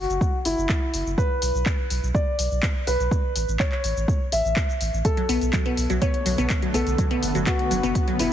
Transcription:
0.00 0.36 F#4 medium
0.09 0.18 F#1 medium
0.09 shaker soft
0.21 kick loud
0.21 shaker soft
0.45 0.54 F#1 medium
0.45 1.08 E4 medium
0.45 open hi-hat loud
0.45 shaker medium
0.58 0.66 F#1 medium
0.58 shaker soft
0.69 kick loud
0.69 clap loud
0.69 shaker soft
0.94 1.03 F#1 medium
0.94 open hi-hat loud
0.94 shaker medium
1.06 1.15 F#1 medium
1.06 shaker soft
1.18 2.05 B4 medium
1.18 kick loud
1.18 shaker soft
1.42 1.51 B1 medium
1.42 open hi-hat loud
1.42 shaker medium
1.54 1.63 B1 medium
1.54 shaker soft
1.66 kick loud
1.66 clap loud
1.66 shaker soft
1.90 1.99 B1 medium
1.90 open hi-hat loud
1.90 shaker medium
2.03 2.11 B1 medium
2.03 shaker soft
2.15 2.78 D5 medium
2.15 kick loud
2.15 shaker soft
2.39 2.48 B1 medium
2.39 open hi-hat loud
2.39 shaker medium
2.51 2.60 B1 medium
2.51 shaker soft
2.63 kick loud
2.63 clap loud
2.63 shaker soft
2.87 2.96 B1 medium
2.87 3.50 B4 medium
2.87 open hi-hat loud
2.87 shaker medium
3.00 3.08 B1 medium
3.00 shaker soft
3.11 kick loud
3.11 shaker soft
3.36 3.44 A1 medium
3.36 open hi-hat loud
3.36 shaker medium
3.48 3.56 A1 medium
3.48 shaker soft
3.60 4.23 C#5 medium
3.60 kick loud
3.60 clap loud
3.60 shaker soft
3.72 clap soft
3.84 3.93 A1 medium
3.84 open hi-hat loud
3.84 shaker medium
3.96 4.05 A1 medium
3.96 shaker soft
4.08 kick loud
4.08 shaker soft
4.32 4.41 A1 medium
4.32 4.96 E5 medium
4.32 open hi-hat loud
4.32 shaker medium
4.45 4.53 A1 medium
4.45 shaker soft
4.56 kick loud
4.56 clap loud
4.56 shaker soft
4.70 shaker soft
4.81 4.90 A1 medium
4.81 open hi-hat loud
4.81 shaker medium
4.93 5.02 A1 medium
4.93 shaker soft
5.05 6.97 D3 medium
5.05 6.97 A3 medium
5.05 8.33 B3 medium
5.05 5.92 A4 medium
5.05 kick loud
5.05 closed hi-hat medium
5.05 shaker soft
5.17 5.22 F#3 medium
5.17 closed hi-hat soft
5.29 5.38 B1 medium
5.29 5.36 B3 loud
5.29 open hi-hat loud
5.29 shaker medium
5.41 5.50 B1 medium
5.41 closed hi-hat soft
5.41 shaker soft
5.53 5.58 F#3 medium
5.53 kick loud
5.53 clap loud
5.53 closed hi-hat medium
5.53 shaker soft
5.66 5.72 B3 loud
5.66 closed hi-hat soft
5.77 5.86 B1 medium
5.77 open hi-hat loud
5.77 shaker medium
5.90 5.98 B1 medium
5.90 5.94 F#3 medium
5.90 closed hi-hat soft
5.90 shaker soft
6.02 6.09 B3 loud
6.02 6.65 C#5 medium
6.02 kick loud
6.02 closed hi-hat medium
6.02 shaker soft
6.14 closed hi-hat soft
6.26 6.35 B1 medium
6.26 6.30 F#3 medium
6.26 open hi-hat loud
6.26 shaker medium
6.38 6.47 B1 medium
6.38 6.45 B3 loud
6.38 closed hi-hat soft
6.38 shaker soft
6.50 kick loud
6.50 clap loud
6.50 closed hi-hat medium
6.50 shaker soft
6.62 6.67 F#3 medium
6.62 closed hi-hat soft
6.74 6.83 B1 medium
6.74 6.81 B3 loud
6.74 7.37 A4 medium
6.74 open hi-hat loud
6.74 shaker medium
6.87 6.95 B1 medium
6.87 closed hi-hat soft
6.87 shaker soft
6.98 8.33 C#3 medium
6.98 8.33 F#3 medium
6.98 7.03 F#3 medium
6.98 kick loud
6.98 closed hi-hat medium
6.98 shaker soft
7.11 7.17 B3 loud
7.11 closed hi-hat soft
7.23 7.32 F#1 medium
7.23 open hi-hat loud
7.23 shaker medium
7.35 7.43 F#1 medium
7.35 7.39 F#3 medium
7.35 closed hi-hat soft
7.35 shaker soft
7.47 7.54 B3 medium
7.47 8.10 F#4 medium
7.47 kick loud
7.47 clap loud
7.47 closed hi-hat medium
7.47 shaker soft
7.59 closed hi-hat soft
7.71 7.80 F#1 medium
7.71 7.76 F#3 medium
7.71 open hi-hat loud
7.71 shaker medium
7.83 7.92 F#1 medium
7.83 7.90 B3 loud
7.83 closed hi-hat soft
7.83 shaker soft
7.95 kick loud
7.95 closed hi-hat medium
7.95 shaker soft
8.08 8.12 F#3 medium
8.08 closed hi-hat soft
8.19 8.28 F#1 medium
8.19 8.26 B3 loud
8.19 8.33 E4 medium
8.19 open hi-hat loud
8.19 shaker medium

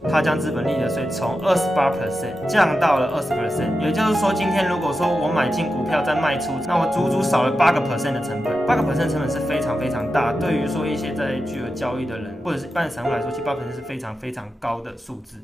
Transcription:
0.02 3.57 F#2 soft
0.02 2.40 C#3 soft
0.02 3.58 E3 soft
0.02 0.64 A#4 soft
0.02 0.18 D#5 medium
0.07 3.59 A#3 soft
0.65 1.54 A#4 medium
0.65 1.53 C#5 medium
0.65 1.57 E5 medium
1.54 3.27 A#4 medium
1.54 3.26 C#5 medium
1.54 2.45 F#5 medium
2.42 3.57 C#3 soft
2.42 3.59 F#3 soft
2.42 2.69 E5 medium
2.72 2.85 D#5 medium
3.30 4.98 F#4 medium
3.30 4.98 A4 medium
3.30 4.19 F5 medium
3.56 6.99 F2 medium
3.56 6.99 D#3 soft
3.61 5.29 A3 medium
4.14 4.44 G#5 medium
4.42 4.55 A5 medium
5.03 6.69 C5 medium
5.03 6.69 D#5 medium
5.03 5.83 G#5 medium
5.28 6.99 F3 soft
5.28 7.00 A3 soft
5.89 6.16 F#5 medium
6.16 6.29 F5 medium
6.74 7.58 C#5 medium
6.74 7.58 F5 medium
6.74 7.55 G#5 medium
6.97 8.68 A#2 medium
6.97 8.69 C#3 medium
6.97 8.69 G#3 medium
7.02 8.68 C#4 medium
7.59 8.66 G#4 medium
7.59 8.67 C#5 medium
7.59 8.40 F5 medium
8.45 10.10 F#4 medium
8.45 10.10 A#4 medium
8.45 9.31 D#5 medium
8.68 10.40 D#2 medium
8.68 10.37 D#3 soft
8.68 10.40 F#3 soft
8.68 10.41 C#4 medium
9.28 9.55 C#5 medium
9.53 10.08 D#5 medium
10.14 12.74 G#4 medium
10.14 12.74 A4 medium
10.14 12.74 F5 medium
10.35 13.90 F2 soft
10.35 13.90 D#3 soft
10.42 13.90 F3 soft
10.42 13.90 A3 medium
13.05 13.90 G#4 medium
13.05 13.90 A4 medium
13.05 13.90 F5 medium

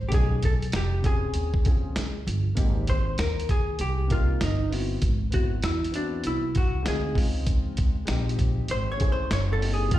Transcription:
0.00 0.10 G#1 medium
0.09 0.70 B1 loud
0.09 0.35 A3 medium
0.09 0.36 C#4 medium
0.09 0.36 D#4 medium
0.09 0.13 G4 medium
0.09 kick loud
0.09 closed hi-hat loud
0.14 0.37 G#4 medium
0.14 0.45 G#4 medium
0.42 0.53 A4 medium
0.42 kick medium
0.42 closed hi-hat medium
0.62 closed hi-hat medium
0.72 1.22 F1 medium
0.72 snare loud
0.72 closed hi-hat medium
0.76 1.06 G4 medium
1.02 1.49 C4 medium
1.02 1.50 C#4 medium
1.02 1.51 F4 medium
1.02 1.51 G#4 medium
1.02 kick medium
1.02 closed hi-hat medium
1.06 2.23 G#4 medium
1.24 muted upright bass stroke soft
1.34 1.93 D#2 medium
1.34 closed hi-hat medium
1.54 kick medium
1.63 2.03 C4 medium
1.63 2.03 C#4 medium
1.63 2.04 F4 medium
1.63 2.05 G#4 medium
1.63 kick medium
1.63 closed hi-hat medium
1.96 2.25 C#2 medium
1.96 snare loud
1.96 closed hi-hat medium
2.27 2.56 G1 medium
2.27 closed hi-hat medium
2.55 3.15 G#1 loud
2.55 2.80 A#3 medium
2.55 2.81 C4 medium
2.55 2.81 D#4 medium
2.55 2.82 G4 medium
2.55 kick loud
2.55 closed hi-hat medium
2.87 3.20 C5 medium
2.87 kick medium
2.87 closed hi-hat medium
3.18 3.76 D#2 medium
3.18 3.50 A#4 medium
3.18 snare loud
3.18 closed hi-hat medium
3.40 closed hi-hat soft
3.49 3.81 G#4 medium
3.49 kick medium
3.49 closed hi-hat medium
3.79 4.38 C2 medium
3.79 4.12 G4 medium
3.79 closed hi-hat medium
4.08 4.55 A#3 medium
4.08 4.56 C4 medium
4.08 4.57 D#4 medium
4.08 4.57 A#4 medium
4.08 kick medium
4.08 closed hi-hat medium
4.12 4.43 F4 medium
4.41 4.99 G1 medium
4.41 4.71 D#4 medium
4.41 snare loud
4.41 closed hi-hat medium
4.69 4.94 B3 medium
4.69 4.95 C4 medium
4.69 4.96 E4 medium
4.69 4.96 F#4 medium
4.69 open hi-hat medium
5.02 5.60 G#1 loud
5.02 kick loud
5.02 closed hi-hat medium
5.30 5.56 B3 medium
5.30 5.56 C4 medium
5.30 5.57 E4 medium
5.30 5.64 F#4 medium
5.30 5.58 F#4 medium
5.30 kick medium
5.30 closed hi-hat medium
5.62 6.21 E2 medium
5.62 5.95 E4 medium
5.62 snare loud
5.62 closed hi-hat medium
5.84 closed hi-hat soft
5.92 6.39 B3 medium
5.92 6.40 C4 medium
5.92 6.26 D4 medium
5.92 6.41 E4 medium
5.92 6.41 F#4 medium
5.92 closed hi-hat medium
6.24 6.83 C2 medium
6.24 6.57 E4 medium
6.24 closed hi-hat medium
6.55 6.88 F#4 medium
6.55 kick medium
6.55 closed hi-hat medium
6.83 7.15 D2 medium
6.83 7.12 G#3 medium
6.83 7.14 C4 medium
6.83 7.15 D#4 medium
6.83 7.16 F4 medium
6.83 snare loud
6.83 closed hi-hat medium
6.88 7.15 G#4 medium
7.14 8.04 C#2 loud
7.14 7.92 G#3 medium
7.14 7.93 C4 medium
7.14 7.93 D#4 medium
7.14 7.94 F4 medium
7.14 kick medium
7.14 open hi-hat medium
7.47 kick loud
7.47 closed hi-hat loud
7.77 kick medium
7.77 closed hi-hat medium
8.05 8.56 A#1 medium
8.05 8.94 G#3 medium
8.05 8.95 C4 medium
8.05 8.95 D#4 medium
8.05 8.96 G4 medium
8.05 snare loud
8.05 closed hi-hat medium
8.29 closed hi-hat soft
8.39 kick medium
8.39 closed hi-hat medium
8.59 muted upright bass stroke soft
8.68 9.27 G#1 medium
8.68 8.91 C5 loud
8.68 closed hi-hat medium
8.92 9.11 C#5 loud
8.97 9.23 A3 medium
8.97 9.24 C#4 medium
8.97 9.24 E4 medium
8.97 9.25 G#4 medium
8.97 kick medium
8.97 closed hi-hat medium
9.12 9.32 C5 loud
9.31 9.92 F#1 loud
9.31 9.38 C#5 loud
9.31 snare loud
9.31 closed hi-hat medium
9.53 9.73 A4 medium
9.58 9.87 A#3 medium
9.58 9.89 C4 medium
9.58 9.90 D#4 medium
9.58 9.99 G4 medium
9.58 open hi-hat medium
9.74 9.91 G#4 medium
9.89 9.99 G#1 loud
9.89 9.99 A#3 medium
9.89 9.99 C4 medium
9.89 9.99 D#4 medium
9.89 9.99 G5 medium
9.89 kick loud
9.89 closed hi-hat medium
9.94 9.99 F4 medium

